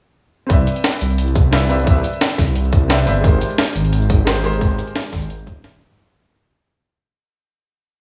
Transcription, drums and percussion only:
0.50 kick, closed hi-hat
0.67 closed hi-hat, cabasa
0.76 closed hi-hat
0.84 snare, closed hi-hat
0.93 closed hi-hat, cabasa
1.01 closed hi-hat, cabasa
1.10 closed hi-hat
1.18 closed hi-hat
1.27 cabasa
1.36 kick, closed hi-hat, cabasa
1.53 snare, closed hi-hat
1.70 open hi-hat, cabasa
1.79 closed hi-hat
1.87 kick, closed hi-hat
1.96 cabasa
2.04 closed hi-hat, cabasa
2.13 closed hi-hat
2.21 snare, closed hi-hat
2.30 closed hi-hat, cabasa
2.38 kick, snare, closed hi-hat, cabasa
2.48 closed hi-hat
2.56 closed hi-hat
2.65 cabasa
2.73 kick, closed hi-hat, cabasa
2.90 snare, closed hi-hat
3.07 open hi-hat, cabasa
3.16 closed hi-hat
3.24 kick, closed hi-hat
3.41 closed hi-hat, cabasa
3.50 closed hi-hat
3.58 snare, closed hi-hat
3.68 closed hi-hat, cabasa
3.76 closed hi-hat, cabasa
3.85 closed hi-hat
3.93 closed hi-hat
4.02 cabasa
4.10 kick, closed hi-hat, cabasa
4.27 snare, closed hi-hat
4.44 open hi-hat, cabasa
4.53 closed hi-hat
4.61 kick, closed hi-hat
4.70 cabasa
4.78 closed hi-hat, cabasa
4.88 closed hi-hat
4.96 snare, closed hi-hat
5.05 closed hi-hat, cabasa
5.13 kick, snare, closed hi-hat, cabasa
5.22 closed hi-hat
5.30 closed hi-hat
5.39 cabasa
5.47 kick, closed hi-hat, cabasa
5.64 snare, closed hi-hat
5.81 open hi-hat, cabasa
5.91 closed hi-hat

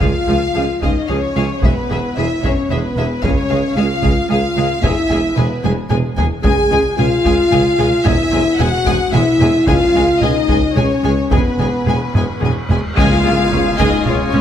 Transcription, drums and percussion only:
0.01 taiko
0.82 taiko
1.63 taiko
2.44 taiko
3.24 taiko
4.03 taiko
4.84 taiko
5.37 taiko mid
5.64 taiko high
5.91 taiko mid
6.18 taiko low
6.44 taiko
6.99 taiko mid
7.25 taiko
7.52 taiko mid
7.79 taiko mid
8.06 taiko
8.60 taiko mid
8.86 taiko
9.14 taiko mid
9.41 taiko mid
9.67 taiko
10.22 taiko mid
10.49 taiko
10.77 taiko mid
11.04 taiko mid
11.32 taiko
11.87 taiko mid
12.15 taiko low-mid
12.42 taiko low-mid
12.70 taiko low
12.97 taiko, tam-tam
13.52 taiko mid
13.79 taiko
14.06 taiko mid
14.34 taiko mid

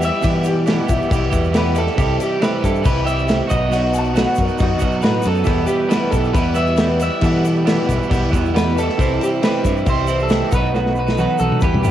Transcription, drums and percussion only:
0.02 crash, shaker
0.23 kick, crash, shaker
0.44 crash, shaker
0.67 snare, crash, shaker
0.89 kick, crash, shaker
1.02 shaker
1.11 kick, crash, shaker
1.33 kick, crash, shaker
1.44 shaker
1.54 snare, crash, shaker
1.75 crash, shaker
1.87 snare
1.98 kick, crash, shaker
2.20 crash, shaker
2.42 snare, crash, shaker
2.64 kick, snare, crash, shaker
2.75 shaker
2.85 kick, crash, shaker
3.07 crash, shaker
3.19 shaker
3.28 snare, crash, shaker
3.50 kick, crash, shaker
3.72 crash, shaker
3.94 crash, shaker
4.05 shaker
4.16 snare, crash, shaker
4.35 kick, crash, shaker
4.48 shaker
4.58 kick, crash, shaker
4.79 kick, crash, shaker
4.92 shaker
5.02 snare, crash, shaker
5.22 crash, shaker
5.35 shaker
5.44 kick, crash, shaker
5.67 crash, shaker
5.91 snare, crash, shaker
6.12 kick, crash, shaker
6.24 shaker
6.35 kick, crash, shaker
6.55 crash, shaker
6.67 shaker
6.77 snare, crash, shaker
6.99 crash, shaker
7.21 kick, crash, shaker
7.45 crash, shaker
7.67 snare, crash, shaker
7.89 kick, snare, crash, shaker
8.03 shaker
8.11 kick, crash, shaker
8.33 kick, crash, shaker
8.45 shaker
8.56 snare, crash, shaker
8.78 crash, shaker
8.89 snare
8.99 kick, crash, shaker
9.21 crash, shaker
9.43 snare, crash, shaker
9.65 kick, snare, crash, shaker
9.77 shaker
9.86 kick, crash, shaker
10.07 crash, shaker
10.19 shaker
10.29 snare, crash, shaker
10.52 kick, crash, shaker
10.75 snare, shaker
10.86 snare
10.95 shaker
11.07 snare, shaker
11.18 high tom, shaker
11.39 high tom, shaker
11.52 mid tom
11.61 kick, shaker
11.75 mid tom
11.84 mid tom, shaker

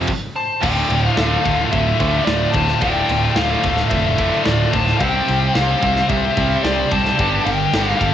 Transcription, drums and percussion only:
0.07 kick, crash
0.62 kick, crash
0.90 ride
1.17 snare, ride
1.46 kick, ride
1.73 kick, ride
2.00 kick, ride
2.27 snare, ride
2.53 kick, ride
2.68 snare
2.81 kick, ride
3.09 ride
3.36 snare, ride
3.63 kick, ride
3.77 snare
3.90 kick, ride
4.18 kick, ride
4.45 snare, ride
4.73 kick, ride
4.87 snare
5.00 kick, ride
5.28 ride
5.55 snare, ride
5.82 kick, ride
5.96 snare
6.09 kick, ride
6.37 kick, ride
6.65 snare, ride
6.91 kick, ride
7.05 snare
7.19 kick, ride
7.46 ride
7.74 snare, ride
8.01 kick, ride

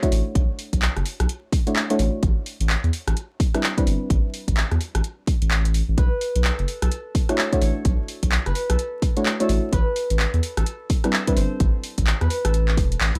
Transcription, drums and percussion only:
0.03 kick, closed hi-hat
0.12 open hi-hat
0.35 kick, closed hi-hat
0.59 open hi-hat
0.73 kick, closed hi-hat
0.82 clap
0.97 cross-stick, closed hi-hat
1.06 open hi-hat
1.20 cross-stick, closed hi-hat
1.29 closed hi-hat
1.52 kick, open hi-hat
1.67 closed hi-hat
1.76 clap
1.90 closed hi-hat
1.99 open hi-hat
2.23 kick, closed hi-hat
2.46 open hi-hat
2.61 closed hi-hat
2.70 clap
2.84 closed hi-hat
2.93 open hi-hat
3.08 cross-stick, closed hi-hat
3.17 closed hi-hat
3.40 kick, open hi-hat
3.54 cross-stick, closed hi-hat
3.63 clap
3.78 kick, closed hi-hat
3.87 open hi-hat
4.10 kick, closed hi-hat
4.34 open hi-hat
4.48 kick, closed hi-hat
4.57 clap
4.71 cross-stick, closed hi-hat
4.81 open hi-hat
4.95 cross-stick, closed hi-hat
5.04 closed hi-hat
5.27 kick, open hi-hat
5.42 closed hi-hat
5.51 clap
5.65 closed hi-hat
5.74 open hi-hat
5.98 kick, closed hi-hat
6.21 open hi-hat
6.36 closed hi-hat
6.44 clap
6.59 closed hi-hat
6.68 open hi-hat
6.82 cross-stick, closed hi-hat
6.92 closed hi-hat
7.15 kick, open hi-hat
7.29 cross-stick, closed hi-hat
7.38 clap
7.53 kick, closed hi-hat
7.62 open hi-hat
7.85 kick, closed hi-hat
8.08 open hi-hat
8.23 kick, closed hi-hat
8.32 clap
8.46 cross-stick, closed hi-hat
8.55 open hi-hat
8.70 cross-stick, closed hi-hat
8.79 closed hi-hat
9.02 kick, open hi-hat
9.17 closed hi-hat
9.26 clap
9.40 closed hi-hat
9.49 open hi-hat
9.73 kick, closed hi-hat
9.96 open hi-hat
10.10 closed hi-hat
10.19 clap
10.34 closed hi-hat
10.43 open hi-hat
10.57 cross-stick, closed hi-hat
10.66 closed hi-hat
10.90 kick, open hi-hat
11.04 cross-stick, closed hi-hat
11.13 clap
11.27 kick, closed hi-hat
11.37 open hi-hat
11.60 kick, closed hi-hat
11.84 open hi-hat
11.98 kick, closed hi-hat
12.07 clap
12.21 cross-stick, closed hi-hat
12.30 open hi-hat
12.45 cross-stick, closed hi-hat
12.54 closed hi-hat
12.68 clap
12.77 kick, open hi-hat
12.92 closed hi-hat
13.01 clap
13.15 closed hi-hat

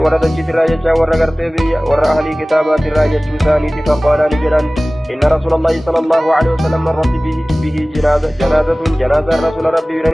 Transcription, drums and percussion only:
0.05 closed hi-hat
0.22 open hi-hat, tambourine
0.68 closed hi-hat
0.96 closed hi-hat
1.13 closed hi-hat, tambourine
1.58 kick, cross-stick, closed hi-hat
1.86 closed hi-hat
2.04 closed hi-hat, tambourine
2.32 closed hi-hat
2.49 closed hi-hat
2.77 closed hi-hat
2.95 closed hi-hat, tambourine
3.23 closed hi-hat
3.40 kick, cross-stick, closed hi-hat
3.68 closed hi-hat
3.86 open hi-hat, tambourine
4.31 closed hi-hat
4.59 closed hi-hat
4.76 closed hi-hat, tambourine
5.05 closed hi-hat
5.22 kick, cross-stick, closed hi-hat
5.50 closed hi-hat
5.67 open hi-hat, tambourine
5.96 cross-stick
6.12 closed hi-hat
6.41 closed hi-hat
6.59 closed hi-hat, tambourine
6.86 closed hi-hat
7.03 kick, closed hi-hat, high tom
7.32 closed hi-hat
7.49 mid tom, open hi-hat, tambourine
7.77 closed hi-hat, floor tom
7.95 closed hi-hat, crash
8.23 closed hi-hat
8.40 closed hi-hat, tambourine
8.86 kick, cross-stick, closed hi-hat
9.14 closed hi-hat
9.32 closed hi-hat, tambourine
9.60 closed hi-hat
9.77 closed hi-hat
10.05 closed hi-hat

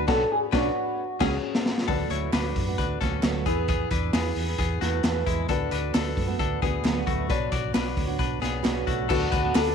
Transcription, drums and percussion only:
0.08 kick, snare, crash
0.53 kick, snare
1.20 kick, snare, crash
1.55 snare
1.66 snare
1.78 snare
1.88 kick, open hi-hat
2.10 clap, hi-hat pedal, open hi-hat
2.33 snare, clap, hi-hat pedal, open hi-hat
2.56 kick, hi-hat pedal, open hi-hat
2.78 kick, hi-hat pedal, open hi-hat
3.01 kick, snare, hi-hat pedal, open hi-hat
3.23 snare, clap, hi-hat pedal, open hi-hat
3.46 kick, hi-hat pedal, open hi-hat
3.68 kick, hi-hat pedal, open hi-hat
3.91 kick, clap, hi-hat pedal, open hi-hat
4.13 snare, clap, hi-hat pedal, open hi-hat
4.36 hi-hat pedal, open hi-hat
4.58 kick, hi-hat pedal, open hi-hat
4.81 snare, hi-hat pedal, open hi-hat
5.03 snare, clap, hi-hat pedal, open hi-hat
5.27 kick, hi-hat pedal, open hi-hat
5.49 kick, hi-hat pedal, open hi-hat
5.71 clap, hi-hat pedal, open hi-hat
5.94 snare, clap, hi-hat pedal, open hi-hat
6.17 kick, hi-hat pedal, open hi-hat
6.39 kick, hi-hat pedal, open hi-hat
6.62 kick, hi-hat pedal, open hi-hat
6.84 snare, clap, hi-hat pedal, open hi-hat
7.07 kick, hi-hat pedal, open hi-hat
7.30 kick, hi-hat pedal, open hi-hat
7.52 kick, clap, hi-hat pedal, open hi-hat
7.74 snare, clap, hi-hat pedal, open hi-hat
7.97 kick, hi-hat pedal, open hi-hat
8.19 kick, hi-hat pedal, open hi-hat
8.42 snare, hi-hat pedal, open hi-hat
8.64 snare, clap, hi-hat pedal, open hi-hat
8.87 kick, hi-hat pedal, open hi-hat
9.10 kick, crash
9.32 kick, clap, hi-hat pedal, open hi-hat
9.55 snare, clap, hi-hat pedal, open hi-hat

